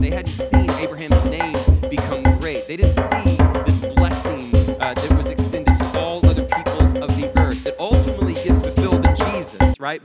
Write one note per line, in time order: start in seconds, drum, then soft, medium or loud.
0.10 cowbell medium
0.10 djembe tone medium
0.25 bombo rim soft
0.25 shekere medium
0.39 cowbell medium
0.39 djembe slap medium
0.53 bombo rim medium
0.53 bombo low medium
0.53 cowbell soft
0.53 djembe bass medium
0.53 shekere soft
0.67 djembe slap medium
0.67 djembe tone medium
0.67 shekere soft
0.83 cowbell medium
0.96 bombo rim soft
0.96 djembe slap soft
0.96 shekere soft
1.10 bombo rim soft
1.10 bombo low medium
1.10 cowbell medium
1.10 djembe slap soft
1.10 djembe slap medium
1.10 djembe bass medium
1.10 shekere medium
1.25 cowbell soft
1.25 djembe slap medium
1.25 djembe tone medium
1.39 bombo rim medium
1.39 djembe slap soft
1.39 shekere soft
1.54 cowbell soft
1.54 djembe slap medium
1.54 shekere soft
1.67 bombo rim soft
1.67 bombo low loud
1.67 djembe slap soft
1.67 djembe bass medium
1.83 bombo rim soft
1.83 cowbell medium
1.83 djembe slap soft
1.83 djembe tone medium
1.97 bombo rim soft
1.97 djembe slap medium
1.97 shekere medium
2.11 bombo rim soft
2.11 cowbell soft
2.11 djembe slap medium
2.25 bombo rim medium
2.25 bombo low loud
2.25 cowbell soft
2.25 djembe bass medium
2.25 shekere soft
2.40 bombo rim soft
2.40 djembe slap soft
2.40 djembe tone soft
2.40 shekere soft
2.54 cowbell soft
2.54 djembe slap soft
2.54 shekere soft
2.82 bombo low loud
2.82 cowbell medium
2.82 djembe slap soft
2.82 djembe bass medium
2.82 shekere soft
2.97 cowbell soft
2.97 djembe slap medium
2.97 djembe slap loud
2.97 djembe tone soft
3.11 bombo rim loud
3.11 djembe slap soft
3.11 djembe slap medium
3.25 bombo rim soft
3.25 cowbell soft
3.25 djembe bass medium
3.25 shekere soft
3.39 bombo low loud
3.39 djembe slap loud
3.39 djembe bass medium
3.53 cowbell medium
3.53 djembe slap medium
3.53 djembe tone medium
3.68 bombo rim soft
3.68 djembe bass medium
3.68 shekere medium
3.82 cowbell medium
3.82 djembe slap medium
3.97 bombo rim medium
3.97 bombo low medium
3.97 cowbell soft
3.97 djembe bass medium
3.97 shekere soft
4.11 djembe slap medium
4.11 djembe tone medium
4.11 shekere soft
4.25 cowbell soft
4.25 djembe slap medium
4.39 bombo rim soft
4.39 djembe slap soft
4.39 shekere soft
4.53 bombo low medium
4.53 cowbell medium
4.53 djembe slap soft
4.53 djembe tone medium
4.53 djembe bass medium
4.53 shekere medium
4.68 cowbell soft
4.68 djembe slap medium
4.68 djembe tone medium
4.82 bombo rim medium
4.82 djembe slap soft
4.96 cowbell soft
4.96 djembe slap soft
4.96 djembe slap medium
4.96 shekere soft
5.10 bombo low medium
5.10 djembe slap medium
5.10 djembe bass medium
5.24 cowbell soft
5.24 djembe tone soft
5.38 bombo rim soft
5.38 djembe tone medium
5.38 shekere medium
5.53 cowbell soft
5.53 djembe slap medium
5.67 bombo rim medium
5.67 bombo low medium
5.67 djembe bass medium
5.67 shekere soft
5.80 djembe slap medium
5.80 djembe tone medium
5.80 shekere soft
5.94 cowbell soft
5.94 djembe slap medium
6.09 bombo rim soft
6.09 djembe slap soft
6.09 shekere soft
6.23 bombo low loud
6.23 cowbell medium
6.23 djembe slap soft
6.23 djembe tone medium
6.23 djembe bass medium
6.23 shekere medium
6.37 cowbell soft
6.37 djembe slap medium
6.37 djembe tone medium
6.52 bombo rim loud
6.52 djembe slap soft
6.66 bombo rim soft
6.66 cowbell soft
6.66 djembe slap soft
6.66 djembe slap medium
6.66 shekere soft
6.80 bombo low loud
6.80 djembe slap medium
6.80 djembe bass medium
6.93 cowbell medium
6.93 djembe tone medium
7.08 bombo rim soft
7.08 djembe tone medium
7.08 shekere medium
7.22 cowbell medium
7.22 djembe slap medium
7.35 bombo rim loud
7.35 bombo low medium
7.35 cowbell soft
7.35 djembe bass medium
7.35 shekere soft
7.50 djembe tone medium
7.50 shekere soft
7.66 cowbell medium
7.79 bombo rim soft
7.79 djembe slap soft
7.79 shekere soft
7.92 bombo rim soft
7.92 bombo low medium
7.92 cowbell medium
7.92 djembe slap soft
7.92 djembe tone medium
7.92 djembe bass medium
7.92 shekere medium
8.07 cowbell medium
8.07 djembe slap medium
8.07 djembe tone medium
8.21 djembe tone medium
8.35 bombo rim soft
8.35 cowbell soft
8.35 shekere soft
8.49 bombo low medium
8.49 djembe slap soft
8.49 djembe tone loud
8.49 djembe bass medium
8.63 cowbell medium
8.63 djembe slap soft
8.63 djembe tone medium
8.63 shekere soft
8.77 djembe tone medium
8.77 shekere medium
8.91 cowbell medium
8.91 djembe slap medium
8.91 djembe tone loud
9.04 bombo rim medium
9.04 bombo low medium
9.04 cowbell soft
9.04 djembe slap soft
9.04 djembe bass medium
9.19 djembe slap soft
9.19 djembe slap loud
9.19 djembe tone medium
9.19 shekere soft
9.34 cowbell soft
9.47 bombo rim soft
9.47 djembe slap soft
9.47 shekere soft
9.60 bombo rim loud
9.60 bombo low loud
9.60 cowbell medium
9.60 djembe bass medium
9.60 shekere medium